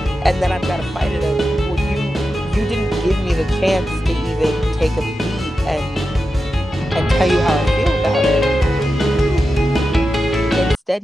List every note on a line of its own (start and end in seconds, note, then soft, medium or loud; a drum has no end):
0.05 0.22 F#1 medium
0.05 0.24 C#4 soft
0.05 0.25 E4 soft
0.05 0.25 G#4 medium
0.05 0.25 A4 medium
0.05 kick medium
0.05 closed hi-hat medium
0.24 0.41 F#1 medium
0.24 0.44 F#3 medium
0.24 0.44 C#4 medium
0.24 0.45 E4 medium
0.24 0.44 F#4 medium
0.24 0.42 A4 medium
0.24 kick medium
0.24 closed hi-hat medium
0.43 0.60 F#2 medium
0.43 0.64 E4 medium
0.43 0.63 G#4 medium
0.43 0.63 A4 medium
0.43 kick medium
0.43 closed hi-hat medium
0.47 0.63 C#4 medium
0.63 0.79 F#1 medium
0.63 0.82 F#3 medium
0.63 0.83 C#4 medium
0.63 0.83 E4 medium
0.63 0.81 A4 medium
0.63 snare loud
0.63 closed hi-hat medium
0.82 0.98 B1 medium
0.82 1.02 E4 soft
0.82 1.00 F#4 medium
0.82 1.01 A4 soft
0.82 open hi-hat medium
0.86 1.01 C#4 soft
1.01 1.17 C#2 medium
1.01 1.58 C#3 medium
1.01 1.76 G#3 medium
1.01 1.59 C#4 medium
1.01 1.59 E4 medium
1.01 1.21 F#4 medium
1.01 1.57 G#4 medium
1.01 kick medium
1.01 closed hi-hat medium
1.20 1.36 C#2 medium
1.20 1.39 G#4 medium
1.20 closed hi-hat medium
1.39 1.55 C#2 medium
1.39 1.58 B4 medium
1.39 snare loud
1.39 closed hi-hat medium
1.58 1.74 C#2 medium
1.58 1.76 C#4 soft
1.58 1.77 E4 medium
1.58 1.77 G#4 soft
1.58 1.77 A4 medium
1.58 kick medium
1.58 closed hi-hat medium
1.76 1.93 C#2 medium
1.76 1.96 C#3 medium
1.76 1.96 G#3 medium
1.76 1.96 C#4 medium
1.76 1.96 E4 medium
1.76 1.96 G#4 medium
1.76 1.94 G#4 medium
1.76 kick medium
1.76 snare soft
1.76 closed hi-hat medium
1.95 2.12 C#3 medium
1.95 2.15 C#4 soft
1.95 2.16 E4 medium
1.95 2.15 G#4 medium
1.95 2.16 A4 medium
1.95 closed hi-hat medium
2.15 2.31 C#2 medium
2.15 2.34 G#3 medium
2.15 2.35 C#4 medium
2.15 2.35 E4 medium
2.15 2.33 G#4 medium
2.15 2.34 B4 medium
2.15 snare loud
2.15 closed hi-hat medium
2.34 2.50 F#1 medium
2.34 2.54 C#4 soft
2.34 2.54 E4 soft
2.34 2.53 G#4 medium
2.34 2.54 G#4 medium
2.34 closed hi-hat medium
2.52 2.69 G#1 medium
2.52 3.10 G#2 medium
2.52 3.11 D#3 medium
2.52 3.11 F#3 medium
2.52 3.12 B3 medium
2.52 3.11 D#4 medium
2.52 2.73 F#4 medium
2.52 3.09 G#4 medium
2.52 kick medium
2.52 closed hi-hat medium
2.72 2.88 G#1 loud
2.72 2.92 G#4 medium
2.72 closed hi-hat medium
2.91 3.07 G#1 medium
2.91 3.10 B4 medium
2.91 snare loud
2.91 closed hi-hat medium
3.10 3.26 G#1 medium
3.10 3.30 F#3 soft
3.10 3.31 B3 soft
3.10 3.30 D#4 soft
3.10 3.30 G#4 medium
3.10 kick medium
3.10 closed hi-hat medium
3.30 3.45 G#1 medium
3.30 3.49 G#2 medium
3.30 3.49 D#3 medium
3.30 3.50 F#3 medium
3.30 3.50 B3 medium
3.30 3.49 D#4 medium
3.30 3.49 F#4 medium
3.30 3.48 G#4 medium
3.30 kick medium
3.30 closed hi-hat medium
3.48 3.65 G#2 medium
3.48 3.67 B3 medium
3.48 3.68 D#4 medium
3.48 3.67 G#4 medium
3.48 3.68 G#4 medium
3.48 kick medium
3.48 closed hi-hat medium
3.52 3.66 F#3 medium
3.67 3.83 G#1 medium
3.67 3.87 F#3 medium
3.67 3.87 B3 medium
3.67 3.87 D#4 medium
3.67 3.85 G#4 medium
3.67 3.87 B4 medium
3.67 snare loud
3.67 closed hi-hat medium
3.86 4.03 G#1 medium
3.86 4.06 B3 soft
3.86 4.06 D#4 soft
3.86 4.05 G#4 medium
3.86 4.06 G#4 medium
3.86 closed hi-hat medium
3.90 4.06 F#3 soft
4.05 4.21 A1 medium
4.05 4.69 A3 medium
4.05 4.64 B3 medium
4.05 4.25 E4 medium
4.05 4.64 E4 loud
4.05 4.62 A4 loud
4.05 kick loud
4.05 closed hi-hat medium
4.25 4.41 A1 medium
4.25 4.44 F#4 medium
4.25 closed hi-hat medium
4.44 4.60 A1 medium
4.44 4.62 B4 medium
4.44 snare loud
4.44 closed hi-hat medium
4.62 4.79 A1 loud
4.62 4.81 B3 soft
4.62 4.81 E4 soft
4.62 4.82 G#4 medium
4.62 4.82 A4 medium
4.62 kick medium
4.62 closed hi-hat medium
4.80 4.98 A1 medium
4.80 5.00 A3 medium
4.80 5.01 B3 medium
4.80 5.01 E4 medium
4.80 5.01 F#4 medium
4.80 4.99 A4 medium
4.80 kick medium
4.80 closed hi-hat medium
5.00 5.16 A2 medium
5.00 5.19 B3 soft
5.00 5.20 E4 medium
5.00 5.19 G#4 medium
5.00 5.20 A4 medium
5.00 closed hi-hat medium
5.18 5.36 A1 medium
5.18 5.38 A3 medium
5.18 5.39 B3 medium
5.18 5.39 E4 medium
5.18 5.37 A4 medium
5.18 5.39 B4 medium
5.18 snare loud
5.18 closed hi-hat medium
5.38 5.55 E1 medium
5.38 5.57 B3 soft
5.38 5.57 E4 medium
5.38 5.58 A4 medium
5.38 closed hi-hat medium
5.57 5.74 F#1 medium
5.57 6.20 F#3 medium
5.57 6.15 C#4 medium
5.57 6.15 E4 medium
5.57 5.77 F#4 medium
5.57 6.13 A4 medium
5.57 kick loud
5.57 closed hi-hat medium
5.77 5.93 F#1 loud
5.77 5.96 G#4 medium
5.77 closed hi-hat medium
5.96 6.12 F#1 medium
5.96 6.15 A4 medium
5.96 snare loud
5.96 closed hi-hat medium
6.14 6.31 F#1 medium
6.14 6.33 C#4 soft
6.14 6.34 E4 soft
6.14 6.34 A4 soft
6.14 6.34 B4 medium
6.14 kick medium
6.14 closed hi-hat medium
6.33 6.50 F#1 medium
6.33 6.53 F#3 medium
6.33 6.53 C#4 medium
6.33 6.53 E4 medium
6.33 6.53 A4 medium
6.33 6.51 A4 medium
6.33 kick medium
6.33 snare soft
6.33 closed hi-hat medium
6.52 6.69 F#2 medium
6.52 6.71 C#4 medium
6.52 6.73 E4 medium
6.52 6.72 G#4 medium
6.52 6.72 A4 medium
6.52 kick medium
6.52 closed hi-hat medium
6.71 6.88 F#1 medium
6.71 7.10 F#3 medium
6.71 7.10 C#4 medium
6.71 7.11 E4 medium
6.71 6.91 F#4 medium
6.71 7.11 A4 medium
6.71 snare soft
6.82 high tom soft
6.91 7.07 F#1 medium
6.91 7.10 E4 medium
6.91 7.09 G#4 medium
6.91 mid tom medium
7.01 floor tom medium
7.09 7.26 G#1 loud
7.09 7.29 G#2 medium
7.09 7.29 D#3 medium
7.09 7.30 F#3 medium
7.09 8.61 C4 medium
7.09 7.30 C4 loud
7.09 7.29 D#4 medium
7.09 7.29 F#4 loud
7.09 8.61 F#4 medium
7.09 10.75 G#4 medium
7.09 7.28 G#4 loud
7.09 7.16 C5 loud
7.09 kick loud
7.09 crash loud
7.29 7.45 G#1 loud
7.29 7.46 F#3 soft
7.29 7.47 C4 medium
7.29 7.48 D#4 medium
7.29 7.48 G#4 medium
7.29 7.69 G#4 medium
7.29 ride medium
7.47 7.64 G#1 loud
7.47 7.67 F#3 medium
7.47 7.67 C4 medium
7.47 7.66 D#4 medium
7.47 7.65 G#4 medium
7.47 7.67 C5 medium
7.47 snare loud
7.47 ride medium
7.66 7.83 G#1 loud
7.66 8.06 F#3 soft
7.66 8.06 C4 medium
7.66 8.04 D#4 medium
7.66 8.04 G#4 medium
7.66 7.85 G#4 medium
7.66 7.85 C5 loud
7.66 kick medium
7.66 ride medium
7.86 8.02 G#1 medium
7.86 8.05 F#4 medium
7.86 8.14 C5 loud
7.86 kick loud
7.86 ride medium
8.04 8.21 G#2 medium
8.04 8.22 F#3 medium
8.04 8.23 C4 medium
8.04 8.24 D#4 medium
8.04 8.24 G#4 medium
8.04 ride medium
8.15 8.41 C#5 loud
8.23 8.40 G#1 loud
8.23 8.61 F#3 medium
8.23 8.62 C4 medium
8.23 8.62 D#4 medium
8.23 8.63 G#4 medium
8.23 8.43 C5 medium
8.23 snare loud
8.23 ride medium
8.42 8.59 C2 loud
8.42 8.62 G#4 loud
8.42 8.61 C5 loud
8.42 ride medium
8.60 8.78 C#2 loud
8.60 9.93 C#3 medium
8.60 8.80 C#3 medium
8.60 8.81 G#3 loud
8.60 9.93 B3 medium
8.60 8.81 B3 medium
8.60 9.93 E4 medium
8.60 8.81 E4 medium
8.60 8.81 F#4 medium
8.60 8.79 G#4 loud
8.60 8.79 B4 medium
8.60 9.93 D#5 medium
8.60 kick loud
8.60 ride medium
8.79 8.97 C#2 loud
8.79 9.00 E4 soft
8.79 9.37 G#4 medium
8.79 8.99 G#4 medium
8.79 9.00 G#4 medium
8.79 ride medium
8.83 9.00 B3 medium
8.99 9.16 C#2 loud
8.99 9.18 G#3 medium
8.99 9.19 B3 medium
8.99 9.18 E4 medium
8.99 9.19 B4 medium
8.99 snare loud
8.99 ride medium
9.03 9.16 G#4 medium
9.18 9.34 C#2 loud
9.18 9.58 B3 soft
9.18 9.57 E4 soft
9.18 9.55 G#4 medium
9.18 9.38 G#4 medium
9.18 kick loud
9.18 ride medium
9.38 9.53 C#2 loud
9.38 9.56 F#4 medium
9.38 kick loud
9.38 snare soft
9.38 ride medium
9.56 9.72 C#3 medium
9.56 9.75 B3 medium
9.56 9.76 E4 medium
9.56 9.75 G#4 medium
9.56 9.76 G#4 loud
9.56 kick medium
9.56 ride medium
9.74 9.91 C#2 loud
9.74 9.94 G#3 medium
9.74 9.95 B3 medium
9.74 9.94 E4 medium
9.74 9.93 G#4 medium
9.74 9.95 B4 medium
9.74 snare loud
9.74 ride medium
9.93 10.26 A1 loud
9.93 10.75 A3 medium
9.93 10.33 A3 medium
9.93 10.75 C#4 medium
9.93 10.33 C#4 medium
9.93 10.14 E4 medium
9.93 10.33 E4 medium
9.93 10.31 G#4 medium
9.93 10.13 G#4 loud
9.93 kick loud
9.93 ride medium
10.14 10.32 G#4 loud
10.14 10.33 G#4 loud
10.14 ride medium
10.32 10.48 A1 loud
10.32 10.52 C#4 soft
10.32 10.51 E4 medium
10.32 10.52 E4 medium
10.32 10.51 G#4 medium
10.32 10.51 A4 medium
10.32 ride medium
10.51 10.67 A1 loud
10.51 10.70 A3 medium
10.51 10.71 C#4 medium
10.51 10.71 E4 medium
10.51 10.71 F#4 loud
10.51 10.70 C#5 medium
10.51 snare loud
10.51 ride medium
10.55 10.70 G#4 medium
10.70 10.75 A1 loud
10.70 10.75 G#4 loud
10.70 10.75 G#4 medium
10.70 10.75 A4 medium
10.70 kick loud
10.70 ride medium